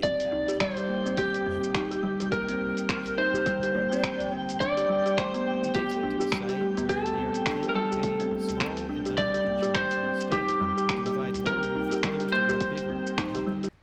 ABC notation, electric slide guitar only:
X:1
M:4/4
L:1/16
Q:"Swing 16ths" 1/4=105
K:Cdor
V:1 name="Electric slide guitar"
d4 c4 G8 | B6 c8 z2 | d4 c4 G8 | A4- A3/2 B/2 A8 z2 |
d4 c4 G8 | B6 c8 z2 |]